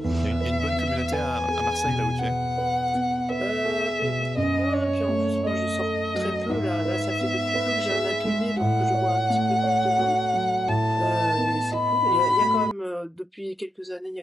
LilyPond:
<<
  \new Staff \with { instrumentName = "Violin" } { \time 12/8 \key e \major \tempo 4. = 57 e''4. gis''4. fis''4. e''4. | dis''8 cis''4 dis''4. e''2. | fis''2. a''4. b''4. | }
  \new Staff \with { instrumentName = "Grand piano" } { \time 12/8 \key e \major e,8 b'8 b8 b'8 gis'8 b,8 b8 b'8 b8 b'8 gis'8 b,8 | fis,8 dis''8 a8 dis''8 a'8 fis8 gis,8 b'8 b8 b'8 gis'8 gis8 | a,8 cis''8 a8 cis''8 fis'8 fis8 a,8 dis''8 b8 dis''8 fis'8 a8 | }
>>